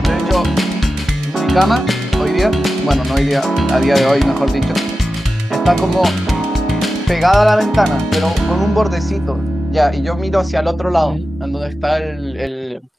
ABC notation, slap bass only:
X:1
M:4/4
L:1/16
Q:"Swing 16ths" 1/4=115
K:Dlyd
V:1 name="Slap bass" clef=bass
D,, z2 D,, z2 D,,2 D,2 z D,,3 B,,2 | D,, z2 D,, z2 D,,2 D,2 z D,,3 B,,2 | A,,, z2 A,,, z2 A,,,2 A,,2 z A,,,3 F,,2 | A,,, z2 A,,, z2 A,,,2 A,,2 z A,,,3 F,,2 |
D,,16- | D,,16 |]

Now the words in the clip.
de hecho, mi cama hoy día, bueno, no hoy día, a día de hoy, mejor dicho, está como pegada a la ventana, pero con un bordecito, ya, y yo miro hacia el otro lado, en donde está el,